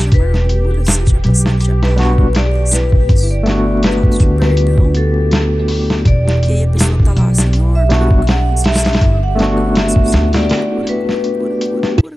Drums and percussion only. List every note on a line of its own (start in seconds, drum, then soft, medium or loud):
0.12 kick loud
0.12 closed hi-hat medium
0.34 snare soft
0.49 closed hi-hat medium
0.87 snare loud
0.87 closed hi-hat medium
1.07 kick medium
1.24 closed hi-hat medium
1.46 snare medium
1.61 closed hi-hat medium
1.83 snare soft
1.98 snare soft
1.98 closed hi-hat medium
2.18 kick medium
2.35 snare loud
2.35 closed hi-hat medium
2.72 snare soft
2.72 closed hi-hat medium
2.92 kick medium
3.09 kick loud
3.09 closed hi-hat medium
3.46 snare soft
3.46 closed hi-hat medium
3.83 snare loud
3.83 closed hi-hat medium
4.03 kick medium
4.20 kick medium
4.20 closed hi-hat medium
4.42 snare soft
4.57 closed hi-hat medium
4.78 kick medium
4.95 closed hi-hat medium
5.31 snare loud
5.31 closed hi-hat medium
5.68 open hi-hat medium
5.90 snare soft
6.05 kick loud
6.05 closed hi-hat medium
6.28 snare soft
6.43 closed hi-hat medium
6.79 snare loud
6.79 closed hi-hat medium
7.00 kick medium
7.17 closed hi-hat medium
7.38 snare medium
7.53 closed hi-hat medium
7.90 snare loud
7.90 closed hi-hat medium
8.11 kick medium
8.27 snare loud
8.27 closed hi-hat medium
8.64 snare medium
8.64 closed hi-hat medium
8.74 snare medium
8.74 closed hi-hat medium
8.85 snare medium
8.85 closed hi-hat medium
8.93 snare medium
8.93 closed hi-hat medium
9.01 kick loud
9.01 closed hi-hat medium
9.39 snare soft
9.39 closed hi-hat medium
9.75 snare loud
9.75 closed hi-hat medium
9.96 kick medium
10.12 snare loud
10.12 closed hi-hat medium
10.33 snare loud
10.33 closed hi-hat medium
10.49 snare loud
10.49 closed hi-hat medium
10.87 closed hi-hat medium
11.09 snare soft
11.24 closed hi-hat medium
11.61 closed hi-hat medium
11.83 snare soft
11.98 kick loud
11.98 closed hi-hat medium